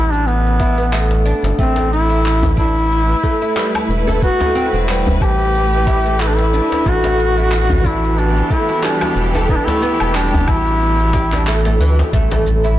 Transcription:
0.00 1.33 A1 medium
0.00 0.14 E4 loud
0.12 0.28 D4 medium
0.12 shaker soft
0.27 1.26 B3 medium
0.27 shaker soft
0.46 shaker soft
0.60 0.77 E4 medium
0.60 kick loud
0.60 djembe slap medium
0.60 shaker medium
0.78 0.91 B3 medium
0.78 shaker soft
0.92 1.24 A3 medium
0.92 clap loud
0.92 shaker soft
1.11 djembe slap soft
1.25 1.57 D4 medium
1.25 shaker medium
1.43 1.53 G1 loud
1.43 djembe slap medium
1.43 shaker soft
1.59 3.15 A1 medium
1.59 1.76 A3 medium
1.59 6.86 A3 medium
1.59 1.90 C4 loud
1.59 kick loud
1.59 shaker soft
1.66 8.00 E4 medium
1.76 2.08 A3 medium
1.76 djembe slap medium
1.92 2.54 E4 loud
1.92 shaker medium
2.10 2.24 E4 medium
2.10 shaker soft
2.26 clap medium
2.26 shaker soft
2.43 8.98 B4 medium
2.43 djembe bass medium
2.57 2.75 D4 medium
2.57 3.86 E4 loud
2.57 kick medium
2.57 shaker medium
2.78 shaker soft
2.92 shaker soft
3.11 shaker soft
3.23 3.41 A3 medium
3.23 kick medium
3.23 shaker medium
3.42 3.56 E4 medium
3.42 shaker soft
3.56 3.74 G3 medium
3.56 clap medium
3.56 shaker soft
3.75 djembe slap soft
3.75 low woodblock medium
3.89 4.30 E1 medium
3.89 shaker medium
4.07 4.21 A4 medium
4.07 djembe tone medium
4.07 shaker soft
4.22 4.39 B3 medium
4.22 4.84 F#4 loud
4.22 kick loud
4.22 shaker soft
4.40 4.54 A3 medium
4.40 djembe slap medium
4.40 djembe bass medium
4.55 4.66 C4 loud
4.55 djembe tone soft
4.55 shaker medium
4.73 5.23 E1 medium
4.73 4.87 C4 medium
4.73 shaker soft
4.89 5.06 G3 medium
4.89 clap medium
4.89 shaker soft
5.07 djembe bass medium
5.21 6.61 A1 medium
5.21 6.23 G4 loud
5.21 kick loud
5.21 low woodblock medium
5.21 shaker medium
5.41 shaker soft
5.55 shaker soft
5.73 shaker soft
5.87 6.05 E4 medium
5.87 kick loud
5.87 djembe slap medium
5.87 shaker medium
6.06 6.14 A3 medium
6.06 shaker soft
6.20 6.52 A3 medium
6.20 6.30 E4 medium
6.20 clap medium
6.20 shaker soft
6.28 6.39 D4 medium
6.37 6.89 E4 loud
6.37 djembe slap soft
6.53 6.85 D4 medium
6.53 shaker medium
6.72 djembe slap medium
6.72 shaker soft
6.86 8.42 A1 loud
6.86 12.14 E3 medium
6.86 7.03 A3 medium
6.86 7.88 F#4 loud
6.86 kick loud
6.86 shaker soft
7.04 7.36 A3 medium
7.04 djembe slap medium
7.19 12.13 B3 medium
7.19 shaker medium
7.37 7.51 E4 medium
7.37 12.13 F#4 medium
7.37 shaker soft
7.52 clap medium
7.52 shaker soft
7.70 djembe bass medium
7.85 8.02 D4 medium
7.85 8.21 E4 loud
7.85 kick medium
7.85 shaker medium
8.04 shaker soft
8.15 12.13 G4 medium
8.15 shaker soft
8.19 8.51 D4 medium
8.36 shaker soft
8.50 8.68 A3 medium
8.50 8.87 E4 medium
8.50 kick loud
8.50 shaker medium
8.69 8.83 E4 medium
8.69 shaker soft
8.83 9.01 G3 medium
8.83 9.24 D4 medium
8.83 clap loud
8.83 shaker soft
9.01 djembe slap medium
9.01 low woodblock medium
9.16 9.57 E1 medium
9.16 shaker medium
9.35 9.48 A4 medium
9.35 djembe tone medium
9.35 shaker soft
9.49 9.66 B3 medium
9.49 9.58 E4 loud
9.49 kick loud
9.49 shaker soft
9.56 9.67 D4 medium
9.66 9.81 A3 loud
9.66 10.17 E4 loud
9.66 djembe slap medium
9.66 djembe bass medium
9.66 shaker soft
9.82 9.93 B3 loud
9.82 djembe tone soft
9.82 shaker medium
10.00 10.49 E1 medium
10.00 10.14 B3 medium
10.00 low woodblock medium
10.00 shaker soft
10.15 10.33 G3 medium
10.15 10.51 D4 medium
10.15 clap medium
10.15 shaker soft
10.34 djembe bass medium
10.34 shaker soft
10.48 11.80 A1 medium
10.48 11.81 E4 loud
10.48 kick loud
10.48 low woodblock medium
10.48 shaker medium
10.67 shaker soft
10.82 shaker soft
11.00 shaker soft
11.13 11.25 G4 medium
11.13 kick loud
11.13 djembe slap medium
11.13 shaker medium
11.32 11.46 D4 medium
11.32 clap soft
11.32 djembe tone medium
11.32 shaker soft
11.47 11.58 A3 medium
11.47 clap loud
11.47 shaker soft
11.65 11.74 A3 medium
11.65 djembe slap soft
11.65 shaker soft
11.80 12.03 D2 medium
11.80 11.97 E3 loud
11.80 shaker medium
11.99 djembe slap medium
11.99 shaker soft
12.13 12.78 A1 loud
12.13 12.30 A3 loud
12.13 kick loud
12.13 open hi-hat medium
12.13 impact medium
12.13 shaker soft
12.31 12.63 A3 medium
12.31 open hi-hat soft
12.31 djembe slap medium
12.31 shaker soft
12.46 djembe tone soft
12.46 shaker medium
12.64 12.78 E4 medium
12.64 shaker soft

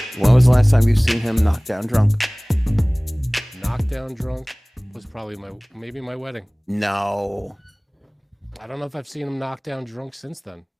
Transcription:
0.12 shaker soft
0.24 0.46 B1 loud
0.24 shaker medium
0.41 shaker soft
0.52 0.98 G#1 medium
0.52 shaker soft
0.69 shaker soft
0.82 shaker medium
0.97 1.06 D#2 medium
0.97 shaker soft
1.09 clap medium
1.09 shaker soft
1.26 shaker soft
1.37 1.49 D#2 medium
1.37 shaker medium
1.54 shaker soft
1.66 shaker soft
1.82 shaker soft
1.94 2.06 G#1 medium
1.94 shaker medium
2.10 shaker soft
2.22 clap medium
2.22 shaker soft
2.38 shaker soft
2.50 kick loud
2.50 shaker medium
2.66 2.76 G#1 medium
2.66 shaker soft
2.79 3.23 D#2 medium
2.79 kick loud
2.79 shaker soft
2.95 shaker soft
3.08 shaker medium
3.23 3.32 A#1 medium
3.23 shaker soft
3.35 clap medium
3.35 shaker soft
3.52 shaker soft
3.64 3.76 A#1 medium
3.64 shaker medium
3.79 kick loud
3.79 shaker soft
3.93 shaker soft
4.09 shaker soft
4.20 4.32 A#1 medium
4.20 kick loud
4.20 shaker medium
4.37 shaker soft
4.49 clap medium
4.49 shaker soft
4.66 shaker soft
4.77 4.99 G2 medium
4.77 shaker medium
4.94 shaker soft
5.05 5.51 D#2 medium
5.05 shaker soft
5.22 shaker soft
5.34 shaker medium
5.49 5.58 A#1 medium
5.49 shaker soft
5.62 clap medium
5.62 shaker soft
5.79 shaker soft
5.90 6.02 A#1 medium
5.90 shaker medium
6.07 shaker soft
6.19 shaker soft
6.35 shaker soft
6.46 6.58 D#2 medium
6.46 shaker medium
6.64 shaker soft
6.76 clap medium
6.76 shaker soft
6.92 shaker soft
7.03 kick loud
7.03 shaker medium
7.19 7.28 D#2 medium
7.19 shaker soft

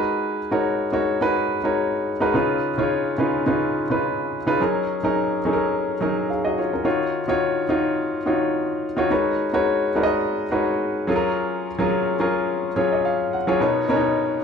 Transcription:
0.00 0.39 G#3 medium
0.00 0.39 D#4 medium
0.00 0.39 F#4 medium
0.00 0.39 A#4 medium
0.00 0.39 B4 loud
0.51 0.86 G#3 medium
0.51 0.86 D#4 medium
0.51 0.86 F#4 medium
0.51 0.87 A#4 medium
0.51 0.87 C#5 medium
0.92 1.17 G#3 medium
0.92 1.17 D#4 medium
0.92 1.17 F#4 medium
0.92 1.17 A#4 medium
0.92 1.17 C#5 medium
1.20 1.56 G#3 medium
1.20 1.57 D#4 medium
1.20 1.57 F#4 medium
1.20 1.57 A#4 medium
1.20 1.57 B4 loud
1.63 2.10 G#3 medium
1.63 2.11 D#4 medium
1.63 2.11 F#4 medium
1.63 2.11 A#4 medium
1.63 2.11 C#5 medium
2.20 2.32 G#3 medium
2.20 2.32 D#4 medium
2.20 2.32 F#4 medium
2.20 2.32 A#4 medium
2.20 2.32 B4 medium
2.34 2.70 C#3 medium
2.34 2.70 C#4 medium
2.34 2.70 D#4 medium
2.34 2.70 F4 medium
2.34 2.70 B4 medium
2.78 3.12 C#3 medium
2.78 3.12 C#4 medium
2.78 3.13 D#4 medium
2.78 3.13 F4 medium
2.78 3.13 C#5 medium
3.18 3.42 C#3 medium
3.18 3.42 C#4 medium
3.18 3.43 D#4 medium
3.18 3.43 F4 medium
3.18 3.43 B4 medium
3.46 3.82 C#3 medium
3.46 3.82 C#4 medium
3.46 3.82 D#4 medium
3.46 3.83 F4 medium
3.46 3.83 B4 medium
3.90 4.36 C#3 medium
3.90 4.36 C#4 medium
3.90 4.37 D#4 medium
3.90 4.37 F4 medium
3.90 4.37 B4 medium
4.46 4.57 C#3 medium
4.46 4.58 C#4 medium
4.46 4.58 D#4 medium
4.46 4.58 F4 medium
4.46 4.58 B4 loud
4.60 4.96 F#3 medium
4.60 4.96 C#4 medium
4.60 4.96 D#4 medium
4.60 4.96 G#4 medium
4.60 4.96 A#4 medium
5.03 5.38 F#3 medium
5.03 5.38 C#4 medium
5.03 5.38 D#4 medium
5.03 5.38 G#4 medium
5.03 5.39 A#4 medium
5.45 5.92 F#3 medium
5.45 5.92 C#4 medium
5.45 5.92 D#4 medium
5.45 5.93 G#4 medium
5.45 5.52 A4 medium
5.53 5.96 A#4 medium
6.01 6.59 F#3 medium
6.01 6.29 C#4 medium
6.01 6.29 D#4 medium
6.01 6.29 G#4 medium
6.01 6.30 A#4 medium
6.30 6.44 G#4 medium
6.30 6.44 F5 medium
6.45 6.57 F#4 medium
6.45 6.57 D#5 medium
6.58 6.72 F4 medium
6.58 6.72 C#5 medium
6.73 6.99 C#4 medium
6.73 6.99 A#4 medium
6.84 7.20 D#3 medium
6.84 7.21 D#4 medium
6.84 7.21 F4 medium
6.84 7.21 F#4 medium
6.84 7.21 C#5 medium
7.28 7.63 D#3 medium
7.28 7.63 D#4 medium
7.28 7.63 F4 medium
7.28 7.63 F#4 medium
7.28 7.64 C#5 loud
7.69 8.17 D#3 medium
7.69 8.17 D#4 medium
7.69 8.17 F4 medium
7.69 8.17 F#4 medium
7.69 8.17 C#5 medium
8.26 8.85 D#3 medium
8.26 8.85 D#4 medium
8.26 8.85 F4 medium
8.26 8.85 F#4 medium
8.26 8.85 C#5 medium
8.96 9.08 D#3 medium
8.96 9.08 D#4 medium
8.96 9.08 F4 medium
8.96 9.09 F#4 medium
8.96 9.09 C#5 medium
9.10 9.46 G#3 medium
9.10 9.46 D#4 medium
9.10 9.46 F#4 medium
9.10 9.46 A#4 medium
9.10 9.47 B4 medium
9.10 9.47 C#5 medium
9.53 9.88 G#3 medium
9.53 9.88 D#4 medium
9.53 9.88 F#4 medium
9.53 9.88 A#4 medium
9.53 9.88 B4 medium
9.53 9.89 C#5 loud
9.95 10.42 G#3 medium
9.95 10.43 D#4 medium
9.95 10.43 F#4 medium
9.95 10.43 A#4 medium
9.95 10.43 B4 medium
9.95 10.03 D5 medium
10.03 10.47 D#5 loud
10.51 11.07 G#3 medium
10.51 11.07 D#4 medium
10.51 11.08 F#4 medium
10.51 11.08 A#4 medium
10.51 11.08 B4 medium
10.51 11.08 C#5 medium
11.07 11.66 F#3 medium
11.07 11.66 C#4 medium
11.07 11.67 F4 medium
11.07 11.67 G#4 medium
11.07 11.15 A4 medium
11.16 11.70 A#4 loud
11.78 12.13 F#3 medium
11.78 12.13 C#4 medium
11.78 12.14 F4 medium
11.78 12.14 G#4 medium
11.78 12.14 A#4 medium
12.19 12.67 F#3 medium
12.19 12.67 C#4 medium
12.19 12.67 F4 medium
12.19 12.68 G#4 medium
12.19 12.68 A#4 medium
12.76 13.35 F#3 medium
12.76 13.35 C#4 medium
12.76 13.35 F4 medium
12.76 13.35 G#4 medium
12.76 13.36 C#5 medium
12.93 13.04 D#5 medium
13.05 13.31 F5 medium
13.33 13.59 F#5 medium
13.47 13.58 F#3 medium
13.47 13.59 C#4 medium
13.47 13.58 F4 medium
13.47 13.59 G#4 medium
13.47 13.59 C#5 loud
13.60 13.84 B2 medium
13.60 13.84 B3 medium
13.60 13.85 D#4 medium
13.60 13.84 A#4 medium
13.60 13.85 C#5 medium
13.89 14.36 B2 medium
13.89 14.36 B3 medium
13.89 13.96 C#4 medium
13.89 14.36 A#4 medium
13.89 14.37 C#5 loud
13.96 14.40 D#4 medium

